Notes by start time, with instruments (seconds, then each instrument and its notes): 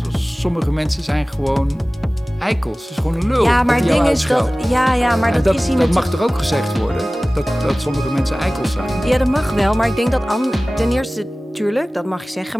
Already playing: fingered electric bass A#1, analog synth pad D#4 F4 C#5 D#5 G#5
0.05 closed hi-hat
0.14 kick
0.28 closed hi-hat
0.38 fingered electric bass A#1, closed hi-hat
0.62 kick, closed hi-hat
0.85 fingered electric bass C#2, kick, closed hi-hat
0.99 closed hi-hat
1.09 kick, closed hi-hat
1.33 fingered electric bass G#1, analog synth pad F#4, closed hi-hat
1.46 fingered electric bass G#1, closed hi-hat
1.56 kick, closed hi-hat
1.70 closed hi-hat
1.80 fingered electric bass G#1, kick, closed hi-hat
1.94 closed hi-hat
2.03 kick
2.17 closed hi-hat
2.27 fingered electric bass G#1, closed hi-hat
2.51 kick, closed hi-hat
2.74 closed hi-hat
2.88 closed hi-hat
2.98 kick, closed hi-hat
3.22 fingered electric bass C#2, closed hi-hat
3.35 closed hi-hat
3.45 fingered electric bass D#2, analog synth pad D#4 D#6, kick, cross-stick, closed hi-hat, tambourine
3.59 closed hi-hat
3.69 fingered electric bass D#2, grand piano D#3 D#4 A#4 C#5 F#5, open hi-hat, tambourine
3.83 closed hi-hat, tambourine
3.88 analog synth pad F#5, snare
3.92 kick, tambourine
4.06 closed hi-hat
4.16 fingered electric bass D#2, open hi-hat, tambourine
4.30 tambourine
4.40 grand piano D#3 D#4 A#4 C#5 F#5, kick, closed hi-hat
4.63 fingered electric bass F#2, grand piano D#3 D#4 A#4 C#5 G#5, kick, open hi-hat, tambourine
4.77 closed hi-hat, tambourine
4.86 kick, snare, closed hi-hat, tambourine
5.01 grand piano F3 D#4 G#4 C5 F5
5.10 fingered electric bass F2, analog synth pad F4, open hi-hat, tambourine
5.24 fingered electric bass F2, grand piano F3 D#4 G#4 C5 F5, closed hi-hat, tambourine
5.34 kick, cross-stick, closed hi-hat, tambourine
5.48 closed hi-hat
5.57 fingered electric bass F2, grand piano F3 D#4 G#4 C5 F5, kick, open hi-hat, tambourine
5.71 closed hi-hat, tambourine
5.81 analog synth pad D#5, kick, snare, tambourine
5.92 analog synth pad G#5, closed hi-hat
6.05 fingered electric bass F2, open hi-hat, tambourine
6.19 tambourine
6.29 grand piano F3 D#4 G#4 C5 F5, kick, closed hi-hat, tambourine
6.43 fingered electric bass F2
6.52 fingered electric bass G#2, grand piano F3 D#4 G#4 C5 G#5, open hi-hat, tambourine
6.66 closed hi-hat, tambourine
6.75 kick, snare, closed hi-hat, tambourine
6.90 fingered electric bass F2, grand piano F3 D#4 G#4 C5 F5
6.99 open hi-hat, tambourine
7.13 grand piano A#3 D#4 G#4 C5 F5, closed hi-hat, tambourine
7.23 fingered electric bass A#1, analog synth pad D#4, kick, cross-stick, closed hi-hat, tambourine
7.36 analog synth pad C#5, closed hi-hat
7.47 fingered electric bass A#1, grand piano A#2 C#4 G#4 C5 D#5, open hi-hat, tambourine
7.60 closed hi-hat, tambourine
7.70 kick, snare
7.84 closed hi-hat
7.94 fingered electric bass A#1, open hi-hat, tambourine
8.08 tambourine
8.18 grand piano A#2 C#4 G#4 C5 D#5, kick, closed hi-hat, tambourine
8.41 fingered electric bass C#2, grand piano A#2 C#4 G#4 C5 F5, kick, open hi-hat, tambourine
8.55 closed hi-hat, tambourine
8.64 kick, snare, closed hi-hat, tambourine
8.79 grand piano G#3 C#4 F#4 G#4 D#5
8.88 fingered electric bass G#1, analog synth pad F#4, open hi-hat, tambourine
9.02 fingered electric bass G#1, grand piano G#3 C#4 F#4 G#4 D#5, closed hi-hat, tambourine
9.12 fingered electric bass G#1, kick, cross-stick, closed hi-hat, tambourine
9.26 closed hi-hat
9.36 fingered electric bass G#1, grand piano G#3 C#4 F#4 G#4 D#5, kick, open hi-hat, tambourine
9.49 closed hi-hat, tambourine
9.59 kick, snare, tambourine
9.73 closed hi-hat
9.83 fingered electric bass G#1, open hi-hat, tambourine
9.97 tambourine
10.06 grand piano G#3 C#4 F#4 G#4 D#5, kick, closed hi-hat, tambourine
10.30 open hi-hat, tambourine
10.44 closed hi-hat, tambourine
10.53 kick, snare, closed hi-hat, tambourine
10.68 grand piano G#3 C#4 F#4 G#4 D#5, cross-stick
10.77 fingered electric bass C#2, open hi-hat, tambourine
10.91 closed hi-hat, tambourine
11.01 grand piano D#3 C#4 F#4 A#4 D#5, analog synth pad D#4 D#6, cross-stick, cabasa
11.72 tambourine
11.76 analog synth pad F#5
12.19 tambourine, cabasa
12.43 tambourine, cabasa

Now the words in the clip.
sommige mensen zijn gewoon eikels. Het is gewoon een lul. ja, maar dat ding is dat... Ja, ja, maar En dat, dat, is hij dat natuurlijk... mag er ook gezegd worden, dat, dat sommige mensen eikels zijn. Ja, dat mag wel. Maar ik denk dat... An, ten eerste, tuurlijk, dat mag je zeggen.